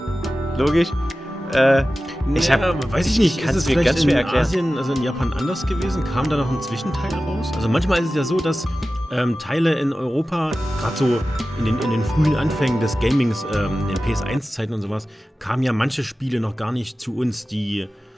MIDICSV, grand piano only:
0, 0, Header, 1, 2, 480
1, 0, Start_track
1, 0, Key_signature, 1, "major"
1, 0, Tempo, 857143
1, 138, Time_signature, 4, 2, 24, 8
1, 8049, End_track
2, 0, Start_track
2, 0, Title_t, "Grand piano"
2, 0, Program_c, 0, 0
2, 0, Control_c, 0, 64, 127
2, 0, Note_on_c, 0, 47, 69
2, 0, Note_on_c, 0, 55, 67
2, 0, Note_on_c, 0, 57, 65
2, 0, Note_on_c, 0, 64, 77
2, 128, Note_on_c, 0, 52, 74
2, 135, Note_off_c, 0, 55, 0
2, 135, Note_on_c, 0, 55, 67
2, 143, Note_on_c, 0, 62, 68
2, 145, Control_c, 0, 64, 0
2, 146, Note_off_c, 0, 57, 0
2, 150, Note_off_c, 0, 47, 0
2, 150, Note_off_c, 0, 64, 0
2, 151, Note_on_c, 0, 66, 83
2, 244, Control_c, 0, 64, 127
2, 801, Note_off_c, 0, 52, 0
2, 805, Note_off_c, 0, 55, 0
2, 809, Note_off_c, 0, 62, 0
2, 813, Note_off_c, 0, 66, 0
2, 1328, Note_on_c, 0, 52, 90
2, 1336, Note_on_c, 0, 55, 83
2, 1343, Note_on_c, 0, 62, 75
2, 1351, Note_on_c, 0, 64, 77
2, 1387, Note_off_c, 0, 64, 0
2, 1387, Note_on_c, 0, 66, 92
2, 1829, Note_off_c, 0, 52, 0
2, 1833, Note_off_c, 0, 55, 0
2, 1837, Note_off_c, 0, 62, 0
2, 1859, Note_off_c, 0, 66, 0
2, 2048, Note_on_c, 0, 48, 89
2, 2056, Note_on_c, 0, 57, 85
2, 2063, Note_on_c, 0, 59, 86
2, 2066, Control_c, 0, 64, 0
2, 2071, Note_on_c, 0, 67, 93
2, 2178, Control_c, 0, 64, 127
2, 2721, Note_off_c, 0, 48, 0
2, 2725, Note_off_c, 0, 57, 0
2, 2729, Note_off_c, 0, 59, 0
2, 2733, Note_off_c, 0, 67, 0
2, 3248, Note_on_c, 0, 48, 70
2, 3256, Note_on_c, 0, 57, 67
2, 3263, Note_on_c, 0, 59, 62
2, 3271, Note_on_c, 0, 67, 80
2, 3487, Note_off_c, 0, 57, 0
2, 3487, Note_on_c, 0, 49, 81
2, 3493, Note_off_c, 0, 48, 0
2, 3494, Note_off_c, 0, 59, 0
2, 3495, Note_on_c, 0, 57, 74
2, 3502, Note_off_c, 0, 67, 0
2, 3502, Note_on_c, 0, 59, 70
2, 3506, Control_c, 0, 64, 0
2, 3510, Note_on_c, 0, 67, 87
2, 3604, Control_c, 0, 64, 127
2, 3892, Note_off_c, 0, 49, 0
2, 3896, Note_off_c, 0, 57, 0
2, 3900, Note_off_c, 0, 59, 0
2, 3903, Note_off_c, 0, 67, 0
2, 3968, Note_on_c, 0, 52, 76
2, 3975, Note_on_c, 0, 60, 70
2, 3984, Note_on_c, 0, 62, 69
2, 3985, Control_c, 0, 64, 0
2, 3991, Note_on_c, 0, 66, 82
2, 4097, Control_c, 0, 64, 127
2, 4641, Note_off_c, 0, 52, 0
2, 4645, Note_off_c, 0, 60, 0
2, 4649, Note_off_c, 0, 62, 0
2, 4653, Note_off_c, 0, 66, 0
2, 4945, Control_c, 0, 64, 0
2, 5888, Note_on_c, 0, 55, 81
2, 5893, Note_on_c, 0, 59, 74
2, 5899, Note_on_c, 0, 62, 78
2, 5905, Note_on_c, 0, 66, 76
2, 5911, Note_on_c, 0, 71, 88
2, 5997, Control_c, 0, 64, 127
2, 6389, Note_off_c, 0, 55, 0
2, 6392, Note_off_c, 0, 59, 0
2, 6395, Note_off_c, 0, 62, 0
2, 6397, Note_off_c, 0, 66, 0
2, 6400, Note_off_c, 0, 71, 0
2, 6607, Note_on_c, 0, 55, 72
2, 6613, Note_on_c, 0, 59, 69
2, 6619, Note_on_c, 0, 62, 67
2, 6625, Note_on_c, 0, 66, 66
2, 6631, Note_on_c, 0, 71, 82
2, 6861, Note_off_c, 0, 55, 0
2, 6864, Note_off_c, 0, 59, 0
2, 6867, Note_off_c, 0, 62, 0
2, 6870, Note_off_c, 0, 66, 0
2, 6872, Note_off_c, 0, 71, 0
2, 6988, Note_on_c, 0, 55, 76
2, 6993, Note_on_c, 0, 59, 67
2, 6999, Note_on_c, 0, 62, 71
2, 7005, Note_on_c, 0, 66, 70
2, 7011, Note_on_c, 0, 67, 69
2, 7034, Note_off_c, 0, 67, 0
2, 7048, Note_on_c, 0, 69, 85
2, 7553, Note_off_c, 0, 55, 0
2, 7556, Note_off_c, 0, 59, 0
2, 7559, Note_off_c, 0, 62, 0
2, 7562, Note_off_c, 0, 66, 0
2, 7583, Note_off_c, 0, 69, 0
2, 7809, Note_on_c, 0, 55, 83
2, 7815, Note_on_c, 0, 59, 75
2, 7821, Note_on_c, 0, 62, 75
2, 7824, Control_c, 0, 64, 0
2, 7827, Note_on_c, 0, 65, 75
2, 7832, Note_on_c, 0, 71, 91
2, 7910, Control_c, 0, 64, 127
2, 8049, Note_off_c, 0, 55, 0
2, 8049, Note_off_c, 0, 59, 0
2, 8049, Note_off_c, 0, 62, 0
2, 8049, Note_off_c, 0, 65, 0
2, 8049, Note_off_c, 0, 71, 0
2, 8049, End_track
0, 0, End_of_file